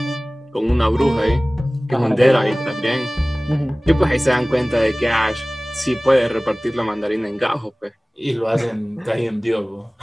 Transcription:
Already playing: upright bass D3, oud D4, violin D5
0.41 darbuka ka
0.55 darbuka ka
0.69 upright bass D2, darbuka tek
0.97 oud A#3, violin A#4, darbuka ka
1.28 upright bass D2, darbuka dum
1.58 upright bass D3, darbuka dum
1.90 darbuka tek
2.20 oud G3, violin G4, darbuka dum
2.50 oud D4, violin D5
2.85 oud D4, violin D5, darbuka ka
3.01 darbuka ka
3.17 upright bass D2, darbuka tek
3.35 darbuka ka
3.51 darbuka tek
3.69 darbuka ka
3.86 upright bass D2, oud D4, violin D5, darbuka dum

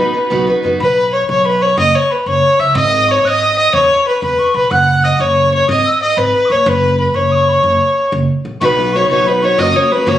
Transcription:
Already playing: steel-string acoustic guitar B3, fiddle B4, tin whistle B5
0.00 steel-string acoustic guitar D#4 F#4 B4
0.13 steel-string acoustic guitar B3 D#4 F#4 B4
0.30 upright bass B1, steel-string acoustic guitar B3 D#4 F#4 B4
0.47 steel-string acoustic guitar B3 D#4 F#4 B4
0.63 upright bass F#2, steel-string acoustic guitar B3 D#4 F#4 B4
0.80 upright bass B1, fiddle B4, tin whistle B5
0.97 tin whistle B5
1.13 fiddle C#5, tin whistle C#6
1.29 upright bass B1, fiddle C#5, tin whistle C#6
1.46 fiddle B4, tin whistle B5
1.61 fiddle C#5, tin whistle C#6
1.77 upright bass F#1, fiddle D#5, tin whistle D#6
1.94 fiddle C#5, tin whistle C#6
2.11 fiddle B4, tin whistle B5
2.26 upright bass F#1, fiddle C#5, tin whistle C#6
2.59 upright bass C#2, fiddle E5, tin whistle E6
2.75 upright bass G#1, fiddle D#5, tin whistle D#6
2.93 tin whistle D#6
3.08 fiddle C#5, tin whistle C#6
3.24 upright bass G#1, fiddle D#5, tin whistle F#6
3.29 tin whistle D#6
3.57 fiddle D#5, tin whistle D#6
3.73 upright bass E1, fiddle C#5, tin whistle C#6
4.07 fiddle B4, tin whistle B5
4.22 upright bass E1, fiddle B4, tin whistle B5
4.39 tin whistle C#6
4.54 upright bass B1, fiddle B4, tin whistle B5
4.71 upright bass F#1, fiddle F#5, tin whistle F#6
5.04 fiddle D#5, tin whistle D#6
5.20 upright bass F#1, fiddle C#5, tin whistle C#6
5.53 fiddle C#5, tin whistle C#6
5.68 upright bass G#1, fiddle D#5, tin whistle D#6
5.85 tin whistle E6
6.02 fiddle D#5, tin whistle D#6
6.17 upright bass G#1, fiddle B4, tin whistle B5
6.45 tin whistle C#6 D#6
6.50 upright bass D#2, fiddle C#5
6.66 upright bass F#1, fiddle B4, tin whistle B5 C#6
6.99 fiddle B4, tin whistle B5
7.14 upright bass F#1, fiddle C#5, tin whistle C#6
7.32 tin whistle C#6 D#6
7.49 tin whistle B5 C#6
7.63 upright bass F#1
8.12 upright bass F#1
8.45 upright bass A#1
8.61 upright bass B1, steel-string acoustic guitar B3 D#4 F#4 B4, fiddle B4, tin whistle C#6
8.65 tin whistle B5
8.77 steel-string acoustic guitar B3 D#4 F#4 B4
8.93 steel-string acoustic guitar B3 D#4 F#4, fiddle C#5, tin whistle C#6
8.97 steel-string acoustic guitar B4
9.10 upright bass B1, steel-string acoustic guitar B3 D#4 F#4 B4, fiddle C#5, tin whistle C#6
9.26 steel-string acoustic guitar B3 D#4 F#4 B4, fiddle B4, tin whistle B5
9.42 steel-string acoustic guitar B3 D#4 F#4 B4, fiddle C#5, tin whistle C#6
9.58 upright bass F#1, steel-string acoustic guitar F#3 A#3 C#4 F#4, fiddle D#5, tin whistle F#6
9.62 tin whistle D#6
9.74 steel-string acoustic guitar F#3 A#3 C#4 F#4, fiddle C#5
9.90 steel-string acoustic guitar F#3 A#3 C#4 F#4, fiddle B4, tin whistle B5
10.06 upright bass F#1, steel-string acoustic guitar F#3 A#3 C#4 F#4, fiddle C#5, tin whistle D#6
10.11 tin whistle C#6

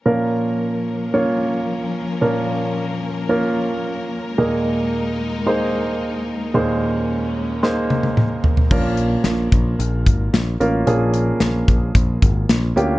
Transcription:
0.03 grand piano A#2 F3 A#3 C#4 F4 A#4, string section F3 A#3 C#4 A#4
1.14 grand piano A#3 C#4 F4 C#5
2.21 grand piano A#2 F3 A#3 C#4 F4 A#4
3.29 grand piano A#3 C#4 F4 A#4
4.38 grand piano D#2 A#2 A#3 D#4 G#4 A#4, string section G#3 D#4
5.46 grand piano A#3 D#4 G#4 C5
6.54 grand piano D#2 A#2 A#3 D#4 G#4 C5, string section C#4
7.63 grand piano A#3 D#4 G#4 C5, snare
7.90 high tom
8.03 high tom
8.17 mid tom
8.44 floor tom
8.57 floor tom
8.71 picked electric bass A#1, grand piano A#2 F3 A#3 C#4 F4 A#4, kick, crash
8.97 closed hi-hat
9.24 picked electric bass A#1, snare, closed hi-hat
9.52 picked electric bass A#1, kick, closed hi-hat
9.79 picked electric bass A#1, closed hi-hat
10.07 picked electric bass G#1, kick, closed hi-hat
10.34 picked electric bass A#1, snare, closed hi-hat
10.60 picked electric bass A1, grand piano A#3 C#4 F4 A#4, closed hi-hat
10.87 picked electric bass A#1, grand piano A#2 F3 A#3 C#4 F4 G#4, closed hi-hat
11.14 closed hi-hat
11.40 picked electric bass A#1, snare, closed hi-hat
11.68 picked electric bass A#1, kick, closed hi-hat
11.95 picked electric bass A#1, kick, closed hi-hat
12.22 picked electric bass G#1, kick, closed hi-hat
12.49 picked electric bass A#1, snare, closed hi-hat
12.76 picked electric bass D2, grand piano A#3 C#4 F4 G4, closed hi-hat

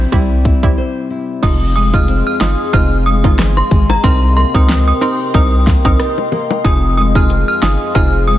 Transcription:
Already playing: nylon-string guitar C3 C4 E4 C5
0.12 sub bass C2, synth pluck G3 C4 E4, nylon-string guitar G3, kick, closed hi-hat
0.45 nylon-string guitar E4, kick
0.63 sub bass C2, synth pluck G3 C4 E4, kick
0.78 nylon-string guitar C5
1.10 nylon-string guitar E4
1.43 sub bass F1, nylon-string guitar F2, synth pluck G#3 D#4 F4, ambient pad G#4 D#5 F5 C6, synth bell D#6, kick, closed hi-hat, crash, high bongo
1.76 nylon-string guitar G#3, synth bell D#6
1.94 synth pluck G#3 D#4 F4, synth bell F6, kick
2.08 nylon-string guitar C4, closed hi-hat
2.27 synth bell F6
2.41 sub bass G1, synth pluck G#3 D#4 F4, nylon-string guitar G#4, synth bell D#6, snare
2.73 sub bass F1, synth pluck G#3 D#4 F4, nylon-string guitar C4, synth bell F6, kick, closed hi-hat, high bongo
3.06 nylon-string guitar G#3, synth bell D#6
3.24 sub bass G1, synth pluck G#3 D#4 F4, kick, high bongo
3.39 nylon-string guitar G#4, cross-stick, snare, closed hi-hat
3.57 synth bell C6, high bongo
3.71 sub bass G#1, nylon-string guitar G#3, kick, low bongo
3.90 synth bell A#5, high bongo
4.04 sub bass C2, nylon-string guitar C3, synth pluck C4 D#4 A#4, ambient pad A#4 G5, synth bell C6, kick, closed hi-hat, high bongo
4.37 nylon-string guitar A#3, synth bell C6
4.54 sub bass C#2, synth pluck C4 D#4 A#4, synth bell D#6, kick
4.69 nylon-string guitar C4, snare, closed hi-hat
4.88 synth bell D#6
5.01 synth pluck C4 D#4 A#4, nylon-string guitar G4, synth bell C6
5.34 sub bass C2, synth pluck C4 D#4 A#4, nylon-string guitar C4, synth bell D#6, kick, closed hi-hat, high bongo
5.67 nylon-string guitar A#3, kick, snare
5.85 sub bass A#1, synth pluck C4 D#4 A#4, synth bell D#6, kick, high bongo
6.00 nylon-string guitar G4, cross-stick, closed hi-hat
6.18 high bongo
6.32 nylon-string guitar A#3, low bongo
6.51 high bongo
6.64 sub bass F1, nylon-string guitar F2, synth pluck D#4 F4 G#4, ambient pad G#4 F5, synth bell D#6, kick, closed hi-hat, high bongo
6.97 nylon-string guitar G#3, synth bell D#6
7.15 synth pluck D#4 F4 G#4, synth bell F6, kick
7.30 nylon-string guitar C4, closed hi-hat
7.48 synth bell F6
7.62 sub bass G1, synth pluck D#4 F4 G#4, nylon-string guitar G#4, synth bell D#6, snare
7.95 sub bass F1, nylon-string guitar C4, synth pluck D#4 F4 G#4, synth bell F6, kick, closed hi-hat, high bongo
8.28 nylon-string guitar G#3, synth bell D#6

